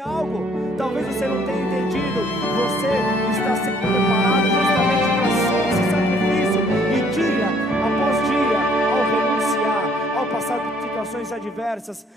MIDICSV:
0, 0, Header, 1, 5, 480
1, 0, Start_track
1, 0, Key_signature, 2, "major"
1, 0, Tempo, 472813
1, 60, Time_signature, 4, 2, 24, 8
1, 6299, Tempo, 502513
1, 11513, End_track
2, 0, Start_track
2, 0, Title_t, "Violin"
2, 0, Program_c, 0, 40
2, 1026, Note_on_c, 0, 76, 46
2, 1472, Note_off_c, 0, 76, 0
2, 1499, Note_on_c, 0, 81, 50
2, 1970, Note_off_c, 0, 81, 0
2, 1976, Note_on_c, 0, 84, 72
2, 2925, Note_off_c, 0, 84, 0
2, 2947, Note_on_c, 0, 81, 69
2, 3429, Note_on_c, 0, 78, 69
2, 3444, Note_off_c, 0, 81, 0
2, 3881, Note_off_c, 0, 78, 0
2, 3887, Note_on_c, 0, 79, 92
2, 5290, Note_off_c, 0, 79, 0
2, 5322, Note_on_c, 0, 77, 70
2, 5806, Note_on_c, 0, 74, 75
2, 5821, Note_off_c, 0, 77, 0
2, 6764, Note_off_c, 0, 74, 0
2, 6770, Note_on_c, 0, 73, 62
2, 7237, Note_off_c, 0, 73, 0
2, 7245, Note_on_c, 0, 76, 53
2, 7485, Note_off_c, 0, 76, 0
2, 7728, Note_on_c, 0, 57, 72
2, 10829, Note_off_c, 0, 57, 0
2, 11513, End_track
3, 0, Start_track
3, 0, Title_t, "Viola"
3, 0, Program_c, 1, 41
3, 54, Note_on_c, 1, 66, 60
3, 743, Note_off_c, 1, 66, 0
3, 782, Note_on_c, 1, 71, 64
3, 1023, Note_on_c, 1, 69, 58
3, 1039, Note_off_c, 1, 71, 0
3, 1262, Note_off_c, 1, 69, 0
3, 1268, Note_on_c, 1, 67, 64
3, 1502, Note_off_c, 1, 67, 0
3, 1509, Note_on_c, 1, 66, 65
3, 1985, Note_on_c, 1, 64, 73
3, 2001, Note_off_c, 1, 66, 0
3, 2457, Note_on_c, 1, 62, 72
3, 2472, Note_off_c, 1, 64, 0
3, 2950, Note_on_c, 1, 69, 75
3, 2965, Note_off_c, 1, 62, 0
3, 3658, Note_off_c, 1, 69, 0
3, 3889, Note_on_c, 1, 67, 97
3, 4563, Note_off_c, 1, 67, 0
3, 4593, Note_on_c, 1, 74, 99
3, 4827, Note_on_c, 1, 72, 89
3, 4843, Note_off_c, 1, 74, 0
3, 5308, Note_off_c, 1, 72, 0
3, 5314, Note_on_c, 1, 70, 94
3, 5794, Note_on_c, 1, 66, 86
3, 5810, Note_off_c, 1, 70, 0
3, 6282, Note_off_c, 1, 66, 0
3, 6288, Note_on_c, 1, 66, 88
3, 6519, Note_on_c, 1, 67, 86
3, 6534, Note_off_c, 1, 66, 0
3, 6748, Note_off_c, 1, 67, 0
3, 6754, Note_on_c, 1, 69, 91
3, 6997, Note_on_c, 1, 71, 82
3, 7011, Note_off_c, 1, 69, 0
3, 7232, Note_off_c, 1, 71, 0
3, 7237, Note_on_c, 1, 73, 75
3, 7719, Note_off_c, 1, 73, 0
3, 7728, Note_on_c, 1, 74, 85
3, 10829, Note_off_c, 1, 74, 0
3, 11513, End_track
4, 0, Start_track
4, 0, Title_t, "Grand piano"
4, 0, Program_c, 2, 0
4, 54, Note_on_c, 2, 38, 41
4, 224, Control_c, 2, 64, 127
4, 529, Note_off_c, 2, 38, 0
4, 545, Note_on_c, 2, 57, 33
4, 550, Note_on_c, 2, 62, 32
4, 553, Note_on_c, 2, 69, 36
4, 985, Note_off_c, 2, 57, 0
4, 988, Note_off_c, 2, 62, 0
4, 989, Note_off_c, 2, 69, 0
4, 1017, Note_on_c, 2, 37, 45
4, 1048, Control_c, 2, 64, 0
4, 1237, Control_c, 2, 64, 127
4, 1487, Note_off_c, 2, 37, 0
4, 1502, Note_on_c, 2, 57, 36
4, 1507, Note_on_c, 2, 64, 35
4, 1508, Note_on_c, 2, 69, 40
4, 1940, Note_off_c, 2, 57, 0
4, 1943, Note_off_c, 2, 64, 0
4, 1944, Note_off_c, 2, 69, 0
4, 1971, Note_on_c, 2, 36, 53
4, 2004, Control_c, 2, 64, 0
4, 2156, Control_c, 2, 64, 127
4, 2438, Note_off_c, 2, 36, 0
4, 2461, Note_on_c, 2, 57, 44
4, 2465, Note_on_c, 2, 62, 40
4, 2471, Note_on_c, 2, 66, 47
4, 2908, Note_off_c, 2, 57, 0
4, 2910, Note_off_c, 2, 62, 0
4, 2913, Note_off_c, 2, 66, 0
4, 2944, Note_on_c, 2, 36, 54
4, 3406, Note_off_c, 2, 36, 0
4, 3427, Note_on_c, 2, 57, 47
4, 3433, Note_on_c, 2, 62, 45
4, 3434, Note_on_c, 2, 66, 54
4, 3855, Note_off_c, 2, 57, 0
4, 3857, Note_off_c, 2, 62, 0
4, 3858, Note_off_c, 2, 66, 0
4, 3894, Note_on_c, 2, 35, 69
4, 3911, Control_c, 2, 64, 0
4, 4060, Control_c, 2, 64, 127
4, 4354, Note_off_c, 2, 35, 0
4, 4362, Note_on_c, 2, 59, 50
4, 4368, Note_on_c, 2, 62, 56
4, 4373, Note_on_c, 2, 67, 58
4, 4799, Note_off_c, 2, 59, 0
4, 4803, Note_off_c, 2, 62, 0
4, 4805, Note_off_c, 2, 67, 0
4, 4839, Note_on_c, 2, 34, 64
4, 4862, Control_c, 2, 64, 0
4, 4999, Control_c, 2, 64, 127
4, 5305, Note_off_c, 2, 34, 0
4, 5320, Note_on_c, 2, 56, 50
4, 5323, Note_on_c, 2, 62, 52
4, 5326, Note_on_c, 2, 65, 59
4, 5764, Note_off_c, 2, 56, 0
4, 5766, Note_off_c, 2, 62, 0
4, 5767, Note_off_c, 2, 65, 0
4, 5803, Note_on_c, 2, 33, 71
4, 5825, Control_c, 2, 64, 0
4, 5995, Control_c, 2, 64, 127
4, 6281, Note_off_c, 2, 33, 0
4, 6295, Note_on_c, 2, 57, 51
4, 6297, Note_on_c, 2, 62, 52
4, 6303, Note_on_c, 2, 66, 56
4, 6729, Note_off_c, 2, 57, 0
4, 6730, Note_off_c, 2, 62, 0
4, 6733, Note_off_c, 2, 66, 0
4, 6764, Note_on_c, 2, 33, 60
4, 6790, Control_c, 2, 64, 0
4, 6968, Control_c, 2, 64, 127
4, 7230, Note_off_c, 2, 33, 0
4, 7242, Note_on_c, 2, 57, 44
4, 7246, Note_on_c, 2, 64, 43
4, 7251, Note_on_c, 2, 67, 45
4, 7693, Note_off_c, 2, 57, 0
4, 7695, Note_off_c, 2, 64, 0
4, 7698, Note_off_c, 2, 67, 0
4, 7734, Note_on_c, 2, 38, 60
4, 7751, Control_c, 2, 64, 0
4, 7800, Note_on_c, 2, 50, 61
4, 7868, Note_on_c, 2, 57, 60
4, 7934, Note_on_c, 2, 62, 59
4, 7944, Control_c, 2, 64, 127
4, 8001, Note_on_c, 2, 66, 60
4, 8069, Note_on_c, 2, 74, 59
4, 10835, Note_off_c, 2, 38, 0
4, 10901, Note_off_c, 2, 50, 0
4, 10970, Note_off_c, 2, 57, 0
4, 11035, Note_off_c, 2, 62, 0
4, 11103, Note_off_c, 2, 66, 0
4, 11117, Control_c, 2, 64, 0
4, 11170, Note_off_c, 2, 74, 0
4, 11513, End_track
5, 0, Start_track
5, 0, Title_t, "Cello"
5, 0, Program_c, 3, 42
5, 52, Note_on_c, 3, 54, 47
5, 788, Note_on_c, 3, 59, 54
5, 804, Note_off_c, 3, 54, 0
5, 1025, Note_on_c, 3, 57, 48
5, 1040, Note_off_c, 3, 59, 0
5, 1266, Note_off_c, 3, 57, 0
5, 1270, Note_on_c, 3, 55, 55
5, 1503, Note_off_c, 3, 55, 0
5, 1514, Note_on_c, 3, 54, 59
5, 1975, Note_off_c, 3, 54, 0
5, 1981, Note_on_c, 3, 52, 58
5, 2458, Note_on_c, 3, 50, 61
5, 2473, Note_off_c, 3, 52, 0
5, 2942, Note_off_c, 3, 50, 0
5, 2948, Note_on_c, 3, 57, 75
5, 3642, Note_off_c, 3, 57, 0
5, 3893, Note_on_c, 3, 55, 79
5, 4603, Note_on_c, 3, 62, 80
5, 4618, Note_off_c, 3, 55, 0
5, 4837, Note_off_c, 3, 62, 0
5, 4843, Note_on_c, 3, 60, 88
5, 5312, Note_off_c, 3, 60, 0
5, 5320, Note_on_c, 3, 58, 80
5, 5795, Note_off_c, 3, 58, 0
5, 5800, Note_on_c, 3, 54, 72
5, 6285, Note_off_c, 3, 54, 0
5, 6293, Note_on_c, 3, 54, 71
5, 6370, Note_off_c, 3, 54, 0
5, 6527, Note_on_c, 3, 55, 68
5, 6750, Note_off_c, 3, 55, 0
5, 6756, Note_on_c, 3, 57, 76
5, 6832, Note_off_c, 3, 57, 0
5, 7004, Note_on_c, 3, 59, 73
5, 7080, Note_off_c, 3, 59, 0
5, 7247, Note_on_c, 3, 61, 66
5, 7724, Note_off_c, 3, 61, 0
5, 7728, Note_on_c, 3, 62, 67
5, 10830, Note_off_c, 3, 62, 0
5, 11513, End_track
0, 0, End_of_file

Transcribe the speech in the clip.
algo. Talvez você não tenha entendido. Você está sendo preparado justamente para ser esse sacrifício. E dia após dia, ao renunciar, ao passar por situações adversas,